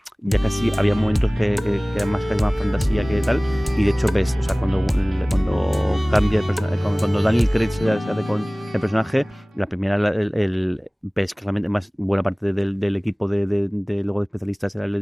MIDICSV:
0, 0, Header, 1, 6, 480
1, 0, Start_track
1, 0, Tempo, 833333
1, 185, Time_signature, 6, 3, 24, 8
1, 7163, End_track
2, 0, Start_track
2, 0, Title_t, "Tenor saxophone"
2, 0, Program_c, 0, 66
2, 202, Note_on_c, 0, 67, 97
2, 650, Note_off_c, 0, 67, 0
2, 927, Note_on_c, 0, 70, 89
2, 1165, Note_on_c, 0, 69, 95
2, 1174, Note_off_c, 0, 70, 0
2, 1635, Note_off_c, 0, 69, 0
2, 1643, Note_on_c, 0, 67, 84
2, 2811, Note_off_c, 0, 67, 0
2, 3083, Note_on_c, 0, 66, 91
2, 3802, Note_on_c, 0, 69, 106
2, 3811, Note_off_c, 0, 66, 0
2, 4524, Note_on_c, 0, 67, 87
2, 4533, Note_off_c, 0, 69, 0
2, 5475, Note_off_c, 0, 67, 0
2, 7163, End_track
3, 0, Start_track
3, 0, Title_t, "Reed electric piano"
3, 0, Program_c, 1, 4
3, 156, Note_on_c, 1, 55, 52
3, 192, Note_on_c, 1, 58, 53
3, 226, Note_on_c, 1, 62, 60
3, 283, Control_c, 1, 64, 127
3, 1588, Note_off_c, 1, 55, 0
3, 1594, Note_on_c, 1, 50, 57
3, 1605, Note_off_c, 1, 58, 0
3, 1612, Note_on_c, 1, 55, 51
3, 1623, Note_off_c, 1, 62, 0
3, 1628, Note_on_c, 1, 59, 51
3, 1631, Control_c, 1, 64, 0
3, 1644, Note_on_c, 1, 62, 51
3, 1662, Note_on_c, 1, 63, 51
3, 1681, Note_off_c, 1, 63, 0
3, 1702, Note_on_c, 1, 64, 62
3, 1740, Control_c, 1, 64, 127
3, 3027, Note_off_c, 1, 50, 0
3, 3035, Note_off_c, 1, 55, 0
3, 3039, Note_on_c, 1, 50, 57
3, 3043, Note_off_c, 1, 59, 0
3, 3052, Note_off_c, 1, 62, 0
3, 3055, Note_on_c, 1, 57, 52
3, 3072, Control_c, 1, 64, 0
3, 3073, Note_on_c, 1, 61, 55
3, 3080, Note_off_c, 1, 64, 0
3, 3089, Note_on_c, 1, 64, 53
3, 3106, Note_on_c, 1, 66, 65
3, 3169, Control_c, 1, 64, 127
3, 4469, Note_off_c, 1, 50, 0
3, 4477, Note_off_c, 1, 57, 0
3, 4480, Note_on_c, 1, 45, 52
3, 4486, Note_off_c, 1, 61, 0
3, 4493, Note_on_c, 1, 52, 50
3, 4494, Note_off_c, 1, 64, 0
3, 4502, Note_off_c, 1, 66, 0
3, 4507, Note_on_c, 1, 55, 48
3, 4512, Control_c, 1, 64, 0
3, 4519, Note_on_c, 1, 59, 48
3, 4533, Note_on_c, 1, 61, 53
3, 4548, Note_on_c, 1, 65, 51
3, 4564, Note_off_c, 1, 65, 0
3, 4587, Note_on_c, 1, 78, 64
3, 4619, Control_c, 1, 64, 127
3, 5909, Note_off_c, 1, 45, 0
3, 5916, Note_off_c, 1, 52, 0
3, 5923, Note_off_c, 1, 55, 0
3, 5929, Note_off_c, 1, 59, 0
3, 5936, Note_off_c, 1, 61, 0
3, 5953, Control_c, 1, 64, 0
3, 5963, Note_off_c, 1, 78, 0
3, 7163, End_track
4, 0, Start_track
4, 0, Title_t, "Clean electric guitar"
4, 0, Program_c, 2, 27
4, 182, Note_on_c, 2, 43, 72
4, 303, Note_on_c, 2, 55, 46
4, 423, Note_on_c, 2, 58, 49
4, 538, Note_off_c, 2, 55, 0
4, 540, Note_on_c, 2, 55, 53
4, 660, Note_on_c, 2, 62, 56
4, 775, Note_off_c, 2, 58, 0
4, 782, Note_on_c, 2, 58, 49
4, 897, Note_off_c, 2, 43, 0
4, 904, Note_on_c, 2, 43, 66
4, 1021, Note_off_c, 2, 55, 0
4, 1023, Note_on_c, 2, 55, 53
4, 1136, Note_off_c, 2, 58, 0
4, 1142, Note_on_c, 2, 58, 53
4, 1266, Note_off_c, 2, 55, 0
4, 1268, Note_on_c, 2, 55, 51
4, 1382, Note_off_c, 2, 62, 0
4, 1384, Note_on_c, 2, 62, 59
4, 1494, Note_off_c, 2, 58, 0
4, 1500, Note_on_c, 2, 58, 53
4, 1620, Note_on_c, 2, 48, 70
4, 1671, Note_off_c, 2, 58, 0
4, 1672, Note_off_c, 2, 43, 0
4, 1740, Note_off_c, 2, 55, 0
4, 1742, Note_on_c, 2, 52, 55
4, 1760, Note_off_c, 2, 62, 0
4, 1858, Note_on_c, 2, 59, 51
4, 1973, Note_off_c, 2, 52, 0
4, 1980, Note_on_c, 2, 52, 54
4, 2100, Note_on_c, 2, 62, 56
4, 2216, Note_off_c, 2, 59, 0
4, 2223, Note_on_c, 2, 59, 46
4, 2335, Note_off_c, 2, 48, 0
4, 2341, Note_on_c, 2, 48, 72
4, 2455, Note_off_c, 2, 52, 0
4, 2462, Note_on_c, 2, 52, 54
4, 2569, Note_off_c, 2, 59, 0
4, 2576, Note_on_c, 2, 59, 53
4, 2691, Note_off_c, 2, 52, 0
4, 2698, Note_on_c, 2, 52, 60
4, 2819, Note_off_c, 2, 62, 0
4, 2822, Note_on_c, 2, 62, 53
4, 2937, Note_off_c, 2, 59, 0
4, 2944, Note_on_c, 2, 59, 53
4, 3057, Note_off_c, 2, 48, 0
4, 3059, Note_on_c, 2, 50, 73
4, 3109, Note_off_c, 2, 52, 0
4, 3113, Note_off_c, 2, 59, 0
4, 3181, Note_on_c, 2, 54, 48
4, 3297, Note_on_c, 2, 57, 49
4, 3413, Note_off_c, 2, 54, 0
4, 3415, Note_on_c, 2, 54, 55
4, 3538, Note_off_c, 2, 62, 0
4, 3541, Note_on_c, 2, 61, 56
4, 3658, Note_off_c, 2, 57, 0
4, 3660, Note_on_c, 2, 57, 50
4, 3776, Note_off_c, 2, 50, 0
4, 3783, Note_on_c, 2, 50, 73
4, 3898, Note_off_c, 2, 54, 0
4, 3901, Note_on_c, 2, 54, 54
4, 4017, Note_off_c, 2, 57, 0
4, 4020, Note_on_c, 2, 57, 54
4, 4137, Note_off_c, 2, 54, 0
4, 4139, Note_on_c, 2, 54, 55
4, 4263, Note_off_c, 2, 61, 0
4, 4265, Note_on_c, 2, 61, 56
4, 4381, Note_off_c, 2, 57, 0
4, 4384, Note_on_c, 2, 57, 49
4, 4504, Note_on_c, 2, 45, 77
4, 4552, Note_off_c, 2, 50, 0
4, 4628, Note_off_c, 2, 54, 0
4, 4630, Note_on_c, 2, 55, 47
4, 4647, Note_off_c, 2, 57, 0
4, 4647, Note_off_c, 2, 61, 0
4, 4757, Note_on_c, 2, 61, 51
4, 4874, Note_off_c, 2, 55, 0
4, 4877, Note_on_c, 2, 55, 54
4, 4996, Note_on_c, 2, 66, 60
4, 5117, Note_off_c, 2, 61, 0
4, 5119, Note_on_c, 2, 61, 48
4, 5236, Note_off_c, 2, 45, 0
4, 5238, Note_on_c, 2, 45, 75
4, 5357, Note_off_c, 2, 55, 0
4, 5359, Note_on_c, 2, 55, 53
4, 5477, Note_off_c, 2, 61, 0
4, 5479, Note_on_c, 2, 61, 47
4, 5593, Note_off_c, 2, 55, 0
4, 5596, Note_on_c, 2, 55, 52
4, 5713, Note_off_c, 2, 66, 0
4, 5715, Note_on_c, 2, 66, 54
4, 5829, Note_off_c, 2, 61, 0
4, 5831, Note_on_c, 2, 61, 50
4, 6284, Note_off_c, 2, 61, 0
4, 6286, Note_off_c, 2, 55, 0
4, 6286, Note_off_c, 2, 66, 0
4, 6288, Note_off_c, 2, 45, 0
4, 7163, End_track
5, 0, Start_track
5, 0, Title_t, "Fingered electric bass"
5, 0, Program_c, 3, 33
5, 190, Note_on_c, 3, 31, 86
5, 671, Note_off_c, 3, 31, 0
5, 671, Note_on_c, 3, 34, 77
5, 1365, Note_off_c, 3, 34, 0
5, 1383, Note_on_c, 3, 34, 77
5, 1601, Note_off_c, 3, 34, 0
5, 1628, Note_on_c, 3, 36, 82
5, 2083, Note_off_c, 3, 36, 0
5, 2112, Note_on_c, 3, 35, 83
5, 2566, Note_off_c, 3, 35, 0
5, 2592, Note_on_c, 3, 35, 76
5, 2806, Note_off_c, 3, 35, 0
5, 2822, Note_on_c, 3, 36, 67
5, 3068, Note_off_c, 3, 36, 0
5, 3068, Note_on_c, 3, 38, 80
5, 3523, Note_off_c, 3, 38, 0
5, 3552, Note_on_c, 3, 42, 76
5, 4246, Note_off_c, 3, 42, 0
5, 4264, Note_on_c, 3, 31, 70
5, 4481, Note_off_c, 3, 31, 0
5, 7163, End_track
6, 0, Start_track
6, 0, Title_t, "Drums"
6, 181, Note_on_c, 9, 42, 63
6, 183, Note_on_c, 9, 36, 78
6, 239, Note_off_c, 9, 42, 0
6, 240, Note_off_c, 9, 36, 0
6, 425, Note_on_c, 9, 42, 44
6, 483, Note_off_c, 9, 42, 0
6, 666, Note_on_c, 9, 36, 84
6, 668, Note_on_c, 9, 42, 43
6, 723, Note_off_c, 9, 36, 0
6, 725, Note_off_c, 9, 42, 0
6, 904, Note_on_c, 9, 42, 60
6, 911, Note_on_c, 9, 37, 80
6, 962, Note_off_c, 9, 42, 0
6, 968, Note_off_c, 9, 37, 0
6, 1148, Note_on_c, 9, 42, 39
6, 1206, Note_off_c, 9, 42, 0
6, 1377, Note_on_c, 9, 36, 80
6, 1382, Note_on_c, 9, 42, 47
6, 1434, Note_off_c, 9, 36, 0
6, 1440, Note_off_c, 9, 42, 0
6, 1620, Note_on_c, 9, 42, 58
6, 1622, Note_on_c, 9, 36, 73
6, 1677, Note_off_c, 9, 42, 0
6, 1679, Note_off_c, 9, 36, 0
6, 1863, Note_on_c, 9, 42, 39
6, 1921, Note_off_c, 9, 42, 0
6, 2110, Note_on_c, 9, 42, 45
6, 2168, Note_off_c, 9, 42, 0
6, 2346, Note_on_c, 9, 42, 54
6, 2352, Note_on_c, 9, 37, 90
6, 2403, Note_off_c, 9, 42, 0
6, 2410, Note_off_c, 9, 37, 0
6, 2585, Note_on_c, 9, 42, 42
6, 2642, Note_off_c, 9, 42, 0
6, 2816, Note_on_c, 9, 36, 80
6, 2823, Note_on_c, 9, 42, 51
6, 2874, Note_off_c, 9, 36, 0
6, 2881, Note_off_c, 9, 42, 0
6, 3058, Note_on_c, 9, 42, 57
6, 3061, Note_on_c, 9, 36, 82
6, 3115, Note_off_c, 9, 42, 0
6, 3119, Note_off_c, 9, 36, 0
6, 3302, Note_on_c, 9, 42, 40
6, 3359, Note_off_c, 9, 42, 0
6, 3546, Note_on_c, 9, 36, 84
6, 3548, Note_on_c, 9, 42, 49
6, 3603, Note_off_c, 9, 36, 0
6, 3605, Note_off_c, 9, 42, 0
6, 3782, Note_on_c, 9, 42, 53
6, 3789, Note_on_c, 9, 37, 93
6, 3840, Note_off_c, 9, 42, 0
6, 3846, Note_off_c, 9, 37, 0
6, 4027, Note_on_c, 9, 42, 41
6, 4084, Note_off_c, 9, 42, 0
6, 4259, Note_on_c, 9, 36, 84
6, 4268, Note_on_c, 9, 42, 47
6, 4316, Note_off_c, 9, 36, 0
6, 4325, Note_off_c, 9, 42, 0
6, 7163, End_track
0, 0, End_of_file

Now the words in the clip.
ya casi había momentos que, que, eran más casi más fantasía que tal y de hecho ves o sea cuando cuando cambia el personaje cuando Daniel Craig se, hace con el personaje la primera el, ves que realmente más buena parte del, equipo de, de, luego de especialistas era el,